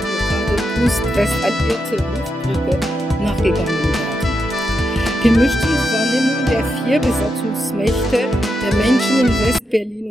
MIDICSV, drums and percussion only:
0, 0, Header, 1, 2, 480
1, 0, Start_track
1, 0, Key_signature, 1, "major"
1, 0, Tempo, 560748
1, 978, Time_signature, 4, 2, 24, 8
1, 8204, End_track
2, 0, Start_track
2, 0, Title_t, "Drums"
2, 17, Note_on_c, 9, 42, 85
2, 103, Note_off_c, 9, 42, 0
2, 166, Note_on_c, 9, 42, 53
2, 252, Note_off_c, 9, 42, 0
2, 259, Note_on_c, 9, 36, 91
2, 260, Note_on_c, 9, 42, 70
2, 345, Note_off_c, 9, 36, 0
2, 346, Note_off_c, 9, 42, 0
2, 406, Note_on_c, 9, 36, 85
2, 408, Note_on_c, 9, 42, 61
2, 492, Note_off_c, 9, 36, 0
2, 494, Note_off_c, 9, 42, 0
2, 497, Note_on_c, 9, 42, 84
2, 498, Note_on_c, 9, 38, 123
2, 499, Note_on_c, 9, 39, 93
2, 583, Note_off_c, 9, 38, 0
2, 583, Note_off_c, 9, 42, 0
2, 585, Note_off_c, 9, 39, 0
2, 649, Note_on_c, 9, 42, 58
2, 734, Note_off_c, 9, 42, 0
2, 738, Note_on_c, 9, 36, 94
2, 740, Note_on_c, 9, 42, 77
2, 824, Note_off_c, 9, 36, 0
2, 825, Note_off_c, 9, 42, 0
2, 889, Note_on_c, 9, 42, 60
2, 974, Note_off_c, 9, 42, 0
2, 978, Note_on_c, 9, 42, 77
2, 1064, Note_off_c, 9, 42, 0
2, 1126, Note_on_c, 9, 38, 67
2, 1127, Note_on_c, 9, 42, 48
2, 1212, Note_off_c, 9, 38, 0
2, 1212, Note_off_c, 9, 42, 0
2, 1218, Note_on_c, 9, 42, 85
2, 1303, Note_off_c, 9, 42, 0
2, 1367, Note_on_c, 9, 36, 83
2, 1367, Note_on_c, 9, 42, 54
2, 1452, Note_off_c, 9, 36, 0
2, 1452, Note_off_c, 9, 42, 0
2, 1458, Note_on_c, 9, 42, 62
2, 1459, Note_on_c, 9, 38, 116
2, 1460, Note_on_c, 9, 39, 102
2, 1544, Note_off_c, 9, 38, 0
2, 1544, Note_off_c, 9, 42, 0
2, 1546, Note_off_c, 9, 39, 0
2, 1608, Note_on_c, 9, 42, 54
2, 1693, Note_off_c, 9, 42, 0
2, 1698, Note_on_c, 9, 42, 80
2, 1700, Note_on_c, 9, 36, 96
2, 1783, Note_off_c, 9, 42, 0
2, 1785, Note_off_c, 9, 36, 0
2, 1845, Note_on_c, 9, 42, 57
2, 1931, Note_off_c, 9, 42, 0
2, 1937, Note_on_c, 9, 42, 83
2, 2022, Note_off_c, 9, 42, 0
2, 2086, Note_on_c, 9, 42, 53
2, 2172, Note_off_c, 9, 42, 0
2, 2178, Note_on_c, 9, 36, 93
2, 2178, Note_on_c, 9, 42, 78
2, 2263, Note_off_c, 9, 36, 0
2, 2264, Note_off_c, 9, 42, 0
2, 2325, Note_on_c, 9, 36, 87
2, 2326, Note_on_c, 9, 42, 64
2, 2411, Note_off_c, 9, 36, 0
2, 2412, Note_off_c, 9, 42, 0
2, 2416, Note_on_c, 9, 38, 119
2, 2416, Note_on_c, 9, 42, 90
2, 2418, Note_on_c, 9, 39, 97
2, 2502, Note_off_c, 9, 38, 0
2, 2502, Note_off_c, 9, 42, 0
2, 2504, Note_off_c, 9, 39, 0
2, 2565, Note_on_c, 9, 42, 57
2, 2651, Note_off_c, 9, 42, 0
2, 2657, Note_on_c, 9, 36, 100
2, 2657, Note_on_c, 9, 42, 83
2, 2742, Note_off_c, 9, 42, 0
2, 2743, Note_off_c, 9, 36, 0
2, 2806, Note_on_c, 9, 42, 55
2, 2892, Note_off_c, 9, 42, 0
2, 2896, Note_on_c, 9, 42, 81
2, 2897, Note_on_c, 9, 36, 106
2, 2982, Note_off_c, 9, 36, 0
2, 2982, Note_off_c, 9, 42, 0
2, 3043, Note_on_c, 9, 38, 68
2, 3044, Note_on_c, 9, 42, 47
2, 3129, Note_off_c, 9, 38, 0
2, 3129, Note_off_c, 9, 42, 0
2, 3136, Note_on_c, 9, 42, 77
2, 3221, Note_off_c, 9, 42, 0
2, 3285, Note_on_c, 9, 42, 57
2, 3286, Note_on_c, 9, 36, 86
2, 3370, Note_off_c, 9, 42, 0
2, 3371, Note_off_c, 9, 36, 0
2, 3375, Note_on_c, 9, 38, 127
2, 3375, Note_on_c, 9, 42, 62
2, 3377, Note_on_c, 9, 39, 99
2, 3460, Note_off_c, 9, 42, 0
2, 3461, Note_off_c, 9, 38, 0
2, 3462, Note_off_c, 9, 39, 0
2, 3524, Note_on_c, 9, 42, 56
2, 3610, Note_off_c, 9, 42, 0
2, 3615, Note_on_c, 9, 42, 77
2, 3619, Note_on_c, 9, 36, 94
2, 3700, Note_off_c, 9, 42, 0
2, 3704, Note_off_c, 9, 36, 0
2, 3763, Note_on_c, 9, 42, 57
2, 3849, Note_off_c, 9, 42, 0
2, 3855, Note_on_c, 9, 42, 84
2, 3941, Note_off_c, 9, 42, 0
2, 4005, Note_on_c, 9, 42, 54
2, 4091, Note_off_c, 9, 42, 0
2, 4097, Note_on_c, 9, 36, 91
2, 4097, Note_on_c, 9, 42, 75
2, 4182, Note_off_c, 9, 42, 0
2, 4183, Note_off_c, 9, 36, 0
2, 4245, Note_on_c, 9, 36, 92
2, 4245, Note_on_c, 9, 42, 62
2, 4331, Note_off_c, 9, 36, 0
2, 4331, Note_off_c, 9, 42, 0
2, 4336, Note_on_c, 9, 38, 127
2, 4336, Note_on_c, 9, 42, 90
2, 4338, Note_on_c, 9, 39, 99
2, 4421, Note_off_c, 9, 42, 0
2, 4422, Note_off_c, 9, 38, 0
2, 4423, Note_off_c, 9, 39, 0
2, 4486, Note_on_c, 9, 42, 62
2, 4572, Note_off_c, 9, 42, 0
2, 4577, Note_on_c, 9, 36, 102
2, 4578, Note_on_c, 9, 42, 80
2, 4663, Note_off_c, 9, 36, 0
2, 4664, Note_off_c, 9, 42, 0
2, 4728, Note_on_c, 9, 42, 57
2, 4814, Note_off_c, 9, 42, 0
2, 4817, Note_on_c, 9, 36, 109
2, 4817, Note_on_c, 9, 38, 98
2, 4817, Note_on_c, 9, 49, 87
2, 4902, Note_off_c, 9, 38, 0
2, 4902, Note_off_c, 9, 49, 0
2, 4903, Note_off_c, 9, 36, 0
2, 5537, Note_on_c, 9, 38, 104
2, 5538, Note_on_c, 9, 36, 109
2, 5622, Note_off_c, 9, 38, 0
2, 5623, Note_off_c, 9, 36, 0
2, 6018, Note_on_c, 9, 36, 116
2, 6018, Note_on_c, 9, 38, 113
2, 6018, Note_on_c, 9, 49, 86
2, 6103, Note_off_c, 9, 38, 0
2, 6103, Note_off_c, 9, 49, 0
2, 6104, Note_off_c, 9, 36, 0
2, 6738, Note_on_c, 9, 42, 77
2, 6738, Note_on_c, 9, 49, 101
2, 6738, Note_on_c, 9, 54, 69
2, 6739, Note_on_c, 9, 36, 108
2, 6824, Note_off_c, 9, 42, 0
2, 6824, Note_off_c, 9, 49, 0
2, 6824, Note_off_c, 9, 54, 0
2, 6825, Note_off_c, 9, 36, 0
2, 6888, Note_on_c, 9, 38, 68
2, 6888, Note_on_c, 9, 42, 51
2, 6974, Note_off_c, 9, 38, 0
2, 6974, Note_off_c, 9, 42, 0
2, 6978, Note_on_c, 9, 54, 64
2, 6979, Note_on_c, 9, 42, 80
2, 7063, Note_off_c, 9, 54, 0
2, 7065, Note_off_c, 9, 42, 0
2, 7128, Note_on_c, 9, 36, 85
2, 7128, Note_on_c, 9, 42, 52
2, 7214, Note_off_c, 9, 36, 0
2, 7214, Note_off_c, 9, 42, 0
2, 7218, Note_on_c, 9, 42, 66
2, 7219, Note_on_c, 9, 38, 123
2, 7220, Note_on_c, 9, 54, 102
2, 7221, Note_on_c, 9, 39, 107
2, 7304, Note_off_c, 9, 42, 0
2, 7305, Note_off_c, 9, 38, 0
2, 7306, Note_off_c, 9, 39, 0
2, 7306, Note_off_c, 9, 54, 0
2, 7367, Note_on_c, 9, 42, 61
2, 7453, Note_off_c, 9, 42, 0
2, 7458, Note_on_c, 9, 42, 82
2, 7458, Note_on_c, 9, 54, 77
2, 7461, Note_on_c, 9, 36, 95
2, 7543, Note_off_c, 9, 42, 0
2, 7543, Note_off_c, 9, 54, 0
2, 7547, Note_off_c, 9, 36, 0
2, 7607, Note_on_c, 9, 42, 56
2, 7692, Note_off_c, 9, 42, 0
2, 7699, Note_on_c, 9, 42, 88
2, 7702, Note_on_c, 9, 54, 65
2, 7785, Note_off_c, 9, 42, 0
2, 7787, Note_off_c, 9, 54, 0
2, 7848, Note_on_c, 9, 42, 54
2, 7933, Note_off_c, 9, 42, 0
2, 7940, Note_on_c, 9, 36, 91
2, 7940, Note_on_c, 9, 42, 73
2, 8025, Note_off_c, 9, 36, 0
2, 8026, Note_off_c, 9, 42, 0
2, 8087, Note_on_c, 9, 36, 88
2, 8088, Note_on_c, 9, 42, 62
2, 8173, Note_off_c, 9, 36, 0
2, 8174, Note_off_c, 9, 42, 0
2, 8177, Note_on_c, 9, 38, 127
2, 8177, Note_on_c, 9, 42, 88
2, 8204, Note_off_c, 9, 38, 0
2, 8204, Note_off_c, 9, 42, 0
2, 8204, End_track
0, 0, End_of_file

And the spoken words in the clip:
Blockade plus westalliierte Luftbrücke, nachgegangen werden. Wir möchten die Wahrnehmung der vier Besatzungsmächte der Menschen in Westberlin